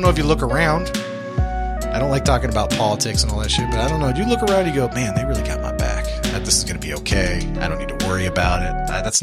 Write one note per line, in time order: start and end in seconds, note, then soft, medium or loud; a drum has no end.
0.00 2.65 B2 medium
0.00 0.16 G#3 medium
0.00 0.16 D#4 medium
0.00 2.67 F#4 medium
0.05 0.90 A1 loud
0.05 2.80 A2 medium
0.05 2.66 A3 medium
0.05 2.67 B3 medium
0.05 2.68 F#4 medium
0.05 kick medium
0.05 closed hi-hat medium
0.49 1.81 B3 medium
0.49 1.40 C#5 loud
0.94 1.81 F#3 medium
0.94 snare loud
0.94 closed hi-hat medium
1.38 2.09 A1 loud
1.38 1.76 F#5 loud
1.38 kick medium
1.77 1.83 D#5 medium
1.82 2.80 F#3 medium
1.82 2.81 B3 medium
1.82 2.28 E5 loud
1.82 closed hi-hat medium
2.07 2.25 C#2 loud
2.25 2.68 C2 medium
2.25 3.14 D5 medium
2.25 kick medium
2.25 closed hi-hat medium
2.52 closed hi-hat soft
2.70 3.58 C3 medium
2.70 3.58 D3 medium
2.70 3.59 A#3 medium
2.70 3.59 C4 medium
2.70 3.60 E4 medium
2.70 snare loud
2.70 closed hi-hat medium
3.14 3.57 C2 loud
3.14 closed hi-hat medium
3.29 closed hi-hat medium
3.44 closed hi-hat medium
3.53 6.18 D#3 medium
3.53 3.61 G#5 medium
3.58 5.12 B1 loud
3.58 6.23 B2 medium
3.58 6.19 A3 medium
3.58 6.20 B3 medium
3.58 3.68 E4 medium
3.58 4.05 A5 loud
3.58 kick medium
3.58 closed hi-hat medium
3.68 6.24 F#4 medium
3.73 closed hi-hat medium
3.88 closed hi-hat medium
4.02 5.35 A3 medium
4.02 4.93 F#5 loud
4.47 5.35 F#3 medium
4.47 snare loud
4.47 closed hi-hat medium
4.92 5.38 E5 loud
5.16 5.77 B1 loud
5.16 kick medium
5.35 7.58 F#3 medium
5.35 7.99 A3 medium
5.35 6.34 D#4 medium
5.35 6.68 D#5 loud
5.35 closed hi-hat medium
5.79 7.07 A1 loud
5.79 closed hi-hat medium
6.04 closed hi-hat soft
6.23 7.22 A2 medium
6.23 7.11 C#3 medium
6.23 7.12 G3 medium
6.23 7.12 B3 medium
6.23 7.12 F#4 medium
6.23 snare loud
6.23 closed hi-hat medium
6.67 closed hi-hat medium
6.82 closed hi-hat medium
6.96 closed hi-hat medium
7.10 8.40 D1 loud
7.10 9.09 D3 medium
7.10 9.09 F#3 medium
7.10 9.09 B3 medium
7.10 kick loud
7.10 closed hi-hat medium
7.15 9.09 E4 medium
7.26 closed hi-hat medium
7.41 closed hi-hat medium
7.55 8.88 E4 medium
7.55 8.46 C#5 loud
8.00 8.87 B3 medium
8.00 snare loud
8.00 closed hi-hat medium
8.44 9.09 D1 loud
8.44 8.90 F#5 loud
8.44 kick medium
8.87 9.09 B3 medium
8.87 9.09 E4 medium
8.87 9.09 F#4 medium
8.87 9.09 E5 loud
8.87 closed hi-hat medium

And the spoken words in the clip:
know if you look around. I don't like talking about politics and all that shit, but I don't know. You look around you go, man, they really got my back. Uh, this is going to be okay. I don't need to worry about it. Uh, that's